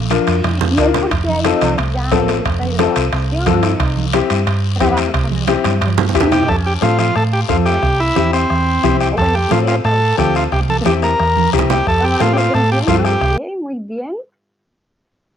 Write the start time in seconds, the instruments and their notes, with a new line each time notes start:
Already playing: fingered electric bass A#1
0.10 upright piano D4 F4 A#4, bombo rim, high conga, high timbale, short guiro
0.27 fingered electric bass F2, bombo rim, high timbale, short guiro
0.44 fingered electric bass F2, bombo rim, low conga, high timbale, long guiro
0.61 low conga
0.77 fingered electric bass D2, upright piano D4 F4 A#4, bombo low, bombo rim, high timbale, short guiro
0.94 bombo rim, low conga, high timbale, short guiro
1.11 fingered electric bass F1, bombo low, bombo rim, high conga, high timbale, long guiro
1.28 high conga
1.44 upright piano C4 F4 A4, bombo rim, high conga, high timbale, short guiro
1.61 fingered electric bass C2, bombo rim, high conga, high timbale, short guiro
1.78 fingered electric bass C2, bombo rim, high conga, high timbale, long guiro
2.11 fingered electric bass A1, upright piano C4 F4 A4, bombo low, bombo rim, high conga, high timbale, low timbale, short guiro
2.28 bombo rim, high timbale, short guiro
2.45 fingered electric bass F1, bombo low, bombo rim, high conga, high timbale, long guiro
2.62 high conga
2.79 upright piano C4 F4 A4, bombo rim, high conga, high timbale, short guiro
2.96 fingered electric bass C2, bombo rim, high timbale, short guiro
3.12 fingered electric bass C2, bombo rim, high conga, high timbale, long guiro
3.46 fingered electric bass G2, upright piano C4 F4 A4, bombo low, bombo rim, high conga, high timbale, short guiro
3.63 bombo rim, high timbale, short guiro
3.80 fingered electric bass C2, bombo low, bombo rim, high conga, high timbale, long guiro
3.97 high conga
4.13 upright piano C4 E4 G4, bombo rim, high conga, high timbale, short guiro
4.30 fingered electric bass G2, bombo rim, high timbale, short guiro
4.47 fingered electric bass G2, bombo rim, high conga, high timbale, long guiro
4.80 fingered electric bass E2, upright piano C4 E4 G4, bombo low, bombo rim, high conga, high timbale, short guiro
4.97 bombo rim, high timbale, short guiro
5.14 fingered electric bass C2, bombo low, bombo rim, high conga, high timbale, long guiro
5.31 high conga
5.48 upright piano C4 E4 G4, bombo rim, high conga, high timbale, short guiro
5.64 fingered electric bass G2, bombo rim, high conga, high timbale, short guiro
5.81 fingered electric bass G2, bombo rim, high timbale, long guiro
5.87 high conga
5.98 low conga
6.09 low conga
6.14 fingered electric bass E2, upright piano C4 E4 G4, bombo low, bombo rim, high timbale, short guiro
6.20 low conga
6.32 transistor combo organ G4, bombo rim, low conga, high timbale, short guiro
6.43 low conga
6.48 fingered electric bass F2, transistor combo organ A4, bombo low, bombo rim, high conga, long guiro
6.66 transistor combo organ G4
6.81 fingered electric bass A2, upright piano C4 F4 A4, transistor combo organ F4, bombo rim, high conga, short guiro
6.99 transistor combo organ F4, bombo rim, high conga, short guiro
7.15 fingered electric bass A2, transistor combo organ A4, bombo rim, long guiro
7.33 transistor combo organ G4
7.49 fingered electric bass F2, upright piano C4 F4 A4, transistor combo organ F4, bombo low, bombo rim, high conga, short guiro
7.65 transistor combo organ G4, bombo rim, short guiro
7.83 fingered electric bass C2, bombo low, bombo rim, high conga, long guiro
8.00 transistor combo organ E4
8.16 fingered electric bass E2, upright piano C4 E4 G4, bombo rim, high conga, short guiro
8.33 transistor combo organ C4, bombo rim, short guiro
8.50 fingered electric bass E2, bombo rim, long guiro
8.84 fingered electric bass C2, upright piano C4 E4 G4, bombo low, bombo rim, high conga, short guiro
9.00 transistor combo organ G4, bombo rim, short guiro
9.17 fingered electric bass F2, transistor combo organ A4, bombo low, bombo rim, high conga, long guiro
9.35 transistor combo organ G4
9.51 fingered electric bass A2, upright piano C4 F4 A4, transistor combo organ F4, bombo rim, high conga, short guiro
9.67 transistor combo organ F4, bombo rim, short guiro
9.84 fingered electric bass A2, transistor combo organ A4, bombo rim, high conga, long guiro
10.18 fingered electric bass D2, upright piano C4 F4 A4, transistor combo organ G4, bombo low, bombo rim, high conga, short guiro
10.35 transistor combo organ F4, bombo rim, short guiro
10.52 fingered electric bass C2, transistor combo organ G4, bombo low, bombo rim, high conga, long guiro
10.69 transistor combo organ A4, high conga
10.85 fingered electric bass E2, upright piano C4 E4 G4, transistor combo organ G4, bombo rim, high conga, short guiro
11.02 transistor combo organ A#4, bombo rim, short guiro
11.19 fingered electric bass E2, bombo rim, high conga, long guiro
11.37 high conga
11.53 fingered electric bass C2, upright piano C4 E4 G4, bombo low, bombo rim, short guiro
11.59 low conga
11.70 transistor combo organ G4, bombo rim, low conga, short guiro
11.87 fingered electric bass F2, transistor combo organ A4, bombo low, bombo rim, long guiro
12.04 transistor combo organ G4
12.20 fingered electric bass A2, upright piano C4 F4 A4, transistor combo organ F4, bombo rim, high conga, short guiro
12.33 transistor combo organ G4, bombo rim
12.38 transistor combo organ F4, short guiro
12.54 fingered electric bass A2, transistor combo organ A4, bombo rim, high conga, long guiro
12.72 transistor combo organ G4
12.87 fingered electric bass G2, upright piano C4 F4 A4, transistor combo organ F4, bombo low, bombo rim, high conga, short guiro
13.05 transistor combo organ G4, bombo rim, short guiro
13.21 fingered electric bass C2, bombo low, bombo rim, high conga, long guiro